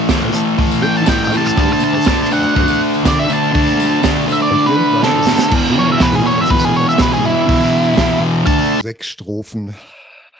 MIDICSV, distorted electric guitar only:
0, 0, Header, 1, 2, 480
1, 0, Start_track
1, 0, Tempo, 492611
1, 1529, Time_signature, 4, 2, 24, 8
1, 8586, End_track
2, 0, Start_track
2, 0, Title_t, "Distorted electric guitar"
2, 0, Program_c, 0, 30
2, 0, Note_on_c, 0, 57, 105
2, 98, Note_on_c, 0, 52, 86
2, 99, Note_on_c, 0, 45, 80
2, 103, Note_off_c, 0, 57, 0
2, 107, Note_on_c, 0, 57, 92
2, 313, Note_off_c, 0, 45, 0
2, 323, Note_off_c, 0, 52, 0
2, 325, Note_on_c, 0, 45, 99
2, 335, Note_on_c, 0, 52, 101
2, 338, Note_off_c, 0, 57, 0
2, 342, Note_on_c, 0, 57, 104
2, 551, Note_off_c, 0, 45, 0
2, 558, Note_off_c, 0, 52, 0
2, 563, Note_on_c, 0, 45, 108
2, 570, Note_on_c, 0, 52, 114
2, 572, Note_off_c, 0, 57, 0
2, 576, Note_on_c, 0, 57, 103
2, 1021, Note_off_c, 0, 45, 0
2, 1028, Note_off_c, 0, 52, 0
2, 1033, Note_on_c, 0, 45, 83
2, 1037, Note_off_c, 0, 57, 0
2, 1039, Note_on_c, 0, 52, 87
2, 1041, Note_on_c, 0, 57, 89
2, 1281, Note_off_c, 0, 52, 0
2, 1282, Note_off_c, 0, 45, 0
2, 1293, Note_on_c, 0, 45, 93
2, 1293, Note_on_c, 0, 52, 91
2, 1302, Note_off_c, 0, 57, 0
2, 1306, Note_on_c, 0, 57, 90
2, 1517, Note_off_c, 0, 45, 0
2, 1517, Note_off_c, 0, 52, 0
2, 1530, Note_on_c, 0, 50, 93
2, 1537, Note_off_c, 0, 57, 0
2, 1540, Note_on_c, 0, 62, 102
2, 1542, Note_on_c, 0, 57, 93
2, 2012, Note_off_c, 0, 50, 0
2, 2016, Note_on_c, 0, 50, 85
2, 2019, Note_off_c, 0, 62, 0
2, 2021, Note_off_c, 0, 57, 0
2, 2023, Note_on_c, 0, 62, 92
2, 2025, Note_on_c, 0, 57, 79
2, 2252, Note_off_c, 0, 50, 0
2, 2256, Note_off_c, 0, 57, 0
2, 2256, Note_on_c, 0, 50, 97
2, 2260, Note_on_c, 0, 57, 106
2, 2265, Note_off_c, 0, 62, 0
2, 2269, Note_on_c, 0, 62, 109
2, 2476, Note_off_c, 0, 50, 0
2, 2479, Note_off_c, 0, 57, 0
2, 2488, Note_on_c, 0, 50, 104
2, 2490, Note_off_c, 0, 62, 0
2, 2490, Note_on_c, 0, 57, 102
2, 2501, Note_on_c, 0, 62, 107
2, 2952, Note_off_c, 0, 50, 0
2, 2954, Note_off_c, 0, 57, 0
2, 2963, Note_on_c, 0, 50, 93
2, 2965, Note_on_c, 0, 57, 96
2, 2967, Note_off_c, 0, 62, 0
2, 2979, Note_on_c, 0, 62, 107
2, 3182, Note_off_c, 0, 50, 0
2, 3194, Note_on_c, 0, 50, 99
2, 3195, Note_off_c, 0, 57, 0
2, 3203, Note_off_c, 0, 62, 0
2, 3206, Note_on_c, 0, 57, 86
2, 3215, Note_on_c, 0, 62, 99
2, 3420, Note_off_c, 0, 50, 0
2, 3432, Note_on_c, 0, 50, 92
2, 3433, Note_off_c, 0, 57, 0
2, 3434, Note_off_c, 0, 62, 0
2, 3444, Note_on_c, 0, 57, 92
2, 3445, Note_on_c, 0, 62, 114
2, 3902, Note_off_c, 0, 50, 0
2, 3912, Note_off_c, 0, 57, 0
2, 3914, Note_on_c, 0, 50, 91
2, 3917, Note_off_c, 0, 62, 0
2, 3923, Note_on_c, 0, 57, 88
2, 3929, Note_on_c, 0, 62, 92
2, 4150, Note_off_c, 0, 50, 0
2, 4157, Note_off_c, 0, 57, 0
2, 4162, Note_on_c, 0, 50, 100
2, 4168, Note_off_c, 0, 62, 0
2, 4169, Note_on_c, 0, 57, 98
2, 4179, Note_on_c, 0, 62, 114
2, 4384, Note_off_c, 0, 50, 0
2, 4394, Note_off_c, 0, 57, 0
2, 4394, Note_off_c, 0, 62, 0
2, 4396, Note_on_c, 0, 50, 101
2, 4405, Note_on_c, 0, 57, 90
2, 4406, Note_on_c, 0, 62, 104
2, 4875, Note_off_c, 0, 50, 0
2, 4887, Note_on_c, 0, 50, 89
2, 4888, Note_off_c, 0, 57, 0
2, 4896, Note_off_c, 0, 62, 0
2, 4900, Note_on_c, 0, 57, 84
2, 4907, Note_on_c, 0, 62, 96
2, 5121, Note_off_c, 0, 50, 0
2, 5126, Note_off_c, 0, 57, 0
2, 5128, Note_off_c, 0, 62, 0
2, 5132, Note_on_c, 0, 50, 84
2, 5137, Note_on_c, 0, 57, 95
2, 5140, Note_on_c, 0, 62, 94
2, 5356, Note_on_c, 0, 40, 99
2, 5358, Note_off_c, 0, 50, 0
2, 5361, Note_off_c, 0, 57, 0
2, 5362, Note_off_c, 0, 62, 0
2, 5364, Note_on_c, 0, 47, 100
2, 5372, Note_on_c, 0, 52, 93
2, 5824, Note_off_c, 0, 40, 0
2, 5836, Note_on_c, 0, 40, 76
2, 5837, Note_off_c, 0, 47, 0
2, 5840, Note_off_c, 0, 52, 0
2, 5849, Note_on_c, 0, 47, 90
2, 5852, Note_on_c, 0, 52, 80
2, 6052, Note_off_c, 0, 40, 0
2, 6060, Note_off_c, 0, 47, 0
2, 6062, Note_off_c, 0, 52, 0
2, 6064, Note_on_c, 0, 40, 96
2, 6072, Note_on_c, 0, 47, 87
2, 6074, Note_on_c, 0, 52, 91
2, 6303, Note_off_c, 0, 40, 0
2, 6310, Note_off_c, 0, 47, 0
2, 6314, Note_off_c, 0, 52, 0
2, 6315, Note_on_c, 0, 40, 101
2, 6322, Note_on_c, 0, 47, 93
2, 6326, Note_on_c, 0, 52, 101
2, 6765, Note_off_c, 0, 40, 0
2, 6770, Note_off_c, 0, 47, 0
2, 6777, Note_on_c, 0, 40, 87
2, 6778, Note_off_c, 0, 52, 0
2, 6782, Note_on_c, 0, 47, 94
2, 6790, Note_on_c, 0, 52, 97
2, 7007, Note_off_c, 0, 40, 0
2, 7019, Note_on_c, 0, 40, 82
2, 7021, Note_off_c, 0, 47, 0
2, 7023, Note_off_c, 0, 52, 0
2, 7032, Note_on_c, 0, 47, 94
2, 7035, Note_on_c, 0, 52, 97
2, 7256, Note_off_c, 0, 40, 0
2, 7261, Note_off_c, 0, 52, 0
2, 7264, Note_off_c, 0, 47, 0
2, 7268, Note_on_c, 0, 40, 89
2, 7273, Note_on_c, 0, 52, 92
2, 7276, Note_on_c, 0, 47, 103
2, 7730, Note_off_c, 0, 40, 0
2, 7739, Note_off_c, 0, 47, 0
2, 7742, Note_on_c, 0, 40, 88
2, 7751, Note_on_c, 0, 47, 97
2, 7753, Note_off_c, 0, 52, 0
2, 7765, Note_on_c, 0, 52, 89
2, 7972, Note_off_c, 0, 40, 0
2, 7978, Note_off_c, 0, 47, 0
2, 7983, Note_on_c, 0, 40, 109
2, 7985, Note_off_c, 0, 52, 0
2, 7989, Note_on_c, 0, 47, 109
2, 7997, Note_on_c, 0, 52, 109
2, 8222, Note_off_c, 0, 40, 0
2, 8225, Note_off_c, 0, 47, 0
2, 8229, Note_off_c, 0, 52, 0
2, 8232, Note_on_c, 0, 50, 113
2, 8238, Note_on_c, 0, 62, 111
2, 8239, Note_on_c, 0, 57, 121
2, 8586, Note_off_c, 0, 50, 0
2, 8586, Note_off_c, 0, 57, 0
2, 8586, Note_off_c, 0, 62, 0
2, 8586, End_track
0, 0, End_of_file